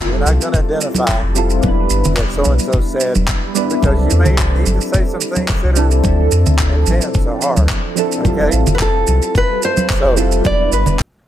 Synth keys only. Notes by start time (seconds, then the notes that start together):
Already playing: G3 C4 E4 F4 A4
1.35 G3 C4 E4 F4 A4
1.61 G3 B3 D4
1.66 E4 B4
3.55 G3 B3 D4 E4 B4
3.80 G3 C4 D4
3.85 E4 A4
5.75 G3 C4 D4 E4 A4
6.01 F3 C4 D4
6.07 E4 A4
7.95 F3 C4 D4 E4 A4
8.21 G3 C4 E4
8.27 F4 A4
10.15 G3 C4 E4 F4 A4
10.41 G3 B3 D4
10.46 E4 B4